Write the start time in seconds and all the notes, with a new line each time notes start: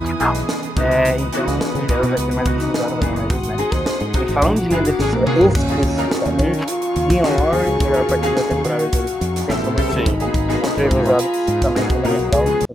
Already playing: E2 E3 B3 D#4 E4 G#4 B4 G#5 D#6
0.06 closed hi-hat
0.20 B1 E3 B3 G#4 D#5, closed hi-hat
0.35 snare, closed hi-hat
0.49 snare
0.63 closed hi-hat
0.76 C#2 D#3 B3 D#4 F#4 B4 F#5, kick, closed hi-hat
0.82 E3
0.91 closed hi-hat
1.05 closed hi-hat
1.18 closed hi-hat
1.32 E3 B3 D#4 F#4, closed hi-hat
1.47 C#2, snare, closed hi-hat
1.61 snare
1.75 C#3, closed hi-hat
1.88 E3 B3 D#4 F#4, kick, closed hi-hat
2.03 B2, closed hi-hat
2.17 C#2 B3, closed hi-hat
2.31 closed hi-hat
2.45 C#2 E3 B3 D#4 F#4, kick, closed hi-hat
2.60 D#4, snare, closed hi-hat
2.74 snare
2.88 closed hi-hat
3.01 F#1 E3 B3 D#4 E4 G#4, kick, closed hi-hat
3.16 closed hi-hat
3.30 G#1 F#4 G#4 C6 D#6, kick, closed hi-hat
3.43 closed hi-hat
3.57 F#3 C4 D#4 G#4, closed hi-hat
3.72 D#2 C5, kick, snare, closed hi-hat
3.86 muted fretless electric bass stroke, snare
4.00 G#2, closed hi-hat
4.13 F#3 C4 D#4 F#4, kick, closed hi-hat
4.28 G#1, closed hi-hat
4.42 A#1 D4 A#5 D6, kick, closed hi-hat
4.56 F#4, closed hi-hat
4.70 F#1 F#3 A#3 D4 E4 G#4, closed hi-hat
4.85 F#4, closed hi-hat
4.99 G#1 D3 C#4 G#4, snare
5.13 A#1 A#4, high tom
5.26 D3 F#3 A#3 C#4 D4 G#4, mid tom
5.40 B1, floor tom
5.55 D#2 F#3 C#4 F5 G#5 C#6, kick, crash
5.68 F#3 C#4 D#4 F4 G#4, closed hi-hat
5.83 D#2, kick, closed hi-hat
5.97 F#3 C#4 D#4 F4 A#4, snare, closed hi-hat
6.11 C#4, snare
6.25 D#2, closed hi-hat
6.39 D#3, kick, closed hi-hat
6.53 closed hi-hat
6.68 F4, closed hi-hat
6.82 closed hi-hat
6.96 D#2, closed hi-hat
7.10 kick, snare, closed hi-hat
7.23 D#3 F#3 C#4 D#4 F4 F#4 G#4, snare
7.38 kick, closed hi-hat
7.51 D#2 F#3 C#4 D#4 F4 G#4, open hi-hat
7.66 C#2, closed hi-hat
7.80 D#2, kick, closed hi-hat
7.94 F#3 C#4 D#4 F4 A#4, closed hi-hat
8.09 D#2, closed hi-hat
8.22 F#3 C#4 D#4 G#4 F5, snare, closed hi-hat
8.37 snare
8.51 D#2, closed hi-hat
8.64 D#3 F#4, closed hi-hat
8.79 closed hi-hat
8.93 kick, closed hi-hat
9.07 closed hi-hat
9.21 F2, closed hi-hat
9.36 snare, closed hi-hat
9.49 A1 G3 B3 C4 E4 A4 G5 B5 C6, snare
9.64 A2, closed hi-hat
9.76 G3 B3 C4 E4 A4, kick, open hi-hat
9.92 D2, closed hi-hat
10.06 G#1 D#4 G#4 G#5 A#5, kick, closed hi-hat
10.20 F#3 A#3 B3 D#4 G#4, closed hi-hat
10.34 G#1, kick, closed hi-hat
10.48 F#3 A#3 B3 D#4 G#4, snare, closed hi-hat
10.63 D#4, snare
10.77 G#1, closed hi-hat
10.91 G#2 F4, kick, closed hi-hat
11.06 closed hi-hat
11.19 closed hi-hat
11.34 closed hi-hat
11.47 G#2, closed hi-hat
11.62 kick, snare, closed hi-hat
11.75 G#2 F#3 A#3 B3 D#4 F#4 G#4, snare
11.90 kick, closed hi-hat
12.03 A#2 F#3 A#3 B3 D#4 F#4 A#4, open hi-hat
12.19 B1, closed hi-hat
12.33 C#2 G#4 F5 B5 C#6, kick, closed hi-hat
12.46 F3 G#3 B3 C#4 G#4, closed hi-hat
12.61 C#2, closed hi-hat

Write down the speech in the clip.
que não. É, então o Gary vai ser mais utilizado, vai ganhar mais snaps. E falando de linha defensiva especificamente, Dion Lowry, melhor partida da temporada dele, sem sombra de dúvida. Com Travis Adams também fundamental no